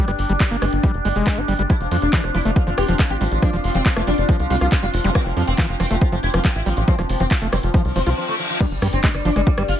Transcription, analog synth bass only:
0.08 G1
0.19 G1
0.30 G1
0.51 G1
0.62 G1
0.73 G1
0.94 F1
1.05 G1
1.16 F1
1.37 G1
1.48 G1
1.59 G1
1.81 F1
1.91 F2
2.02 F1
2.24 F1
2.35 F1
2.45 F1
2.67 G1
2.78 F1
2.89 F1
3.10 A1
3.21 A1
3.32 A1
3.53 F1
3.64 F1
3.75 F1
3.96 F1
4.07 F1
4.18 F1
4.40 C2
4.50 C2
4.61 C2
4.83 F1
4.94 F1
5.04 F1
5.26 F1
5.37 F2
5.47 F1
5.69 F1
5.80 F1
5.91 F1
6.12 G1
6.23 F1
6.34 F1
6.55 A1
6.66 A1
6.77 A1
6.99 F1
7.09 F1
7.20 F1
7.42 F1
7.53 F1
7.63 F1
7.85 C2
7.96 F1
8.07 C2
8.71 G1
8.82 G2
8.93 G1
9.14 G1
9.25 G1
9.36 G1
9.58 G#1
9.68 G1

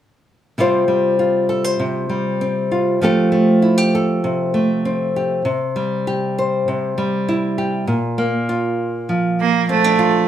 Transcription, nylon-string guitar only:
0.58 C3 G3 C4 F4 C5
0.88 G3
1.19 F4
1.49 A4
1.64 C5
1.79 C3
2.09 G3
2.41 C4
2.71 F4
3.01 F3 A3 C4 G4 A4
3.32 A3
3.62 E4
3.78 G4
3.95 A4
4.24 C3
4.54 A3
4.85 C4
5.16 G4
5.45 C3
5.76 G3
6.07 G4
6.38 C5
6.68 C3
6.98 G3
7.28 E4
7.58 G4
7.87 A#2
8.18 A#3
8.49 F4
9.09 F3
9.69 C4
9.84 D4
9.99 F4

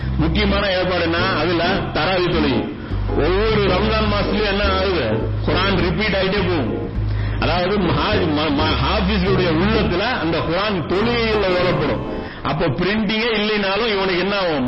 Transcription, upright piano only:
0.48 A3 C4 D#4 G4
1.17 A#3 C4 D4 F4 A4
1.63 A#3 C4 D4 F4 G4
2.50 G#3 C4 D4 F4 G#4
3.08 G3 B3 D4 F4 G#4
3.65 G3 C4 D4 D#4 A#4
4.23 G3 C4 D4 D#4 A#4
4.64 G#3 C#4 F4 F#4 A#4
5.09 G#3 C4 D#4 F#4 A4
5.51 G#3 C4 D#4 F#4 A4
6.66 G#3 C#4 D#4 F4 A#4
7.82 G#3 B3 D#4 F4 A#4
8.11 G#3 C#4 F4 F#4 A#4
8.57 G#3 C#4 F4 F#4 A#4
9.26 G3 D4 D#4 F4 A#4
9.73 A3 C#4 D#4 F4 G#4
11.47 A#3 D4 D#4 G4
12.05 A3 C4 D#4 F#4

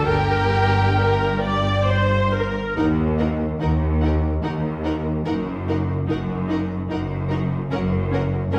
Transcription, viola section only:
0.06 A#4
0.97 A#4
1.43 D5
1.88 C5
2.33 A#4
2.77 D#4
3.20 D#4
3.61 D#4
4.02 D#4
4.43 D#4
4.85 D#4
5.27 D#4
5.68 D#4
6.07 D#4
6.48 D#4
6.90 D#4
7.31 D#4
7.71 C#4
8.12 C#4
8.53 C#4

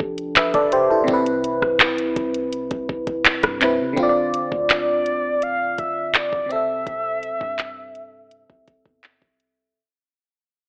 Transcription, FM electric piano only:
Already playing: F3 D4 G4 A4
0.37 B4 E5
0.54 A4 D5
0.73 G4 C5
0.91 E4 A4
1.04 C3 C4
1.10 E4 B4
3.60 C3 C4 E4
3.65 B4
3.93 D3 C4
4.00 F4 D5
4.09 D5
6.46 C3 C4
6.53 A4 E5

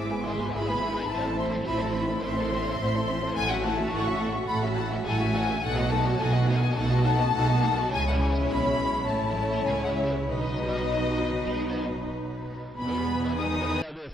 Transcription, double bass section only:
Already playing: G#1
0.53 G#1
1.08 A1
1.65 A1
2.22 A1
2.79 A1
3.35 A1
3.92 A1
4.48 A1
5.06 A1
5.63 B1
6.20 B1
6.78 B1
7.35 B1
7.92 C#2
8.50 B1
9.07 A1
9.67 C#2
10.29 B1
12.79 E2

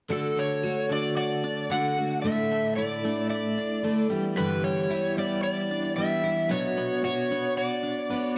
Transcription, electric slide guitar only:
0.13 A4
0.39 C#5
0.93 D5
1.17 D5
1.71 F#5
2.22 E5
2.76 D5
3.30 D5
4.38 B4
4.64 C#5
5.19 D5
5.43 D5
5.96 E5
6.51 C#5
7.05 C#5
7.58 D5

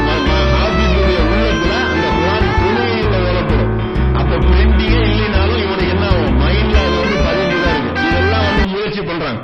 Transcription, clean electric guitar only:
0.09 A2 F#3
0.26 A2 F#3
0.56 A2 F#3
0.72 A2 F#3
1.03 A2 F#3
1.19 A2 E3
1.49 A2 E3
1.65 A2 F#3
1.94 A2 F#3
2.10 A2 F#3
2.40 A2 F#3
2.57 A2 F#3
2.87 A2 F#3
3.03 A2 E3
3.32 A2 E3
3.49 A2 F#3
3.79 A2 F#3
3.95 A2 F#3
4.25 A2 F#3
4.42 A2 F#3
4.71 A2 F#3
4.87 A2 E3
5.18 A2 E3
5.34 A2 F#3
5.64 A2 F#3
5.81 A2 F#3
6.10 A2 F#3
6.26 A2 F#3
6.57 A2 F#3
6.73 D3 A3
7.03 D3 A3
7.19 D3 B3
7.49 D3 B3
7.65 D3 B3
7.95 D3 B3
8.11 D3 B3
8.41 D3 B3
8.57 D3 A3

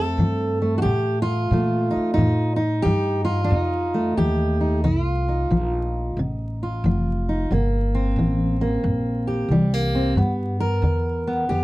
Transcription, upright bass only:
Already playing: F2
0.18 G2
0.85 A2
1.51 A#2
1.96 muted upright bass stroke
2.17 A2
2.85 G2
3.51 F2
4.17 D#2
4.84 C2
5.50 A#1
6.17 A1
6.84 F1
7.51 G1
8.16 A1
8.83 A#1
9.48 C2
10.15 G2
10.82 E2
11.49 F2

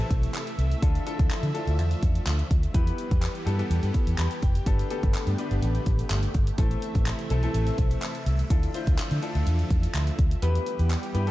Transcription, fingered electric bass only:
0.11 B1
0.58 C2
0.82 D2
1.19 D2
1.43 D3
1.67 D2
1.79 E2
2.03 E2
2.26 D2
2.51 D2
2.74 E2
3.11 E2
3.46 G2
3.70 E2
3.83 G2
4.07 E2
4.18 E2
4.43 F1
4.66 G1
5.03 G1
5.27 G2
5.51 G1
5.62 A1
5.86 A1
6.10 G1
6.35 G1
6.58 A1
6.95 A1
7.30 B1
7.54 A1
7.78 B1
8.26 C2
8.50 D2
8.87 D2
8.98 muted fingered electric bass stroke
9.11 D3
9.35 D2
9.46 E2
9.70 E2
9.94 D2
10.19 D2
10.42 E2
10.79 E2
11.15 G2

